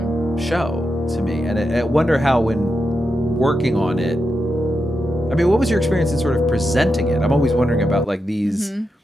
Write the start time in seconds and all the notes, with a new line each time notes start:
Already playing: D#2 A#2 D#4 A#4 F5
0.22 D#3
0.72 F#4
2.40 B4
6.87 G#4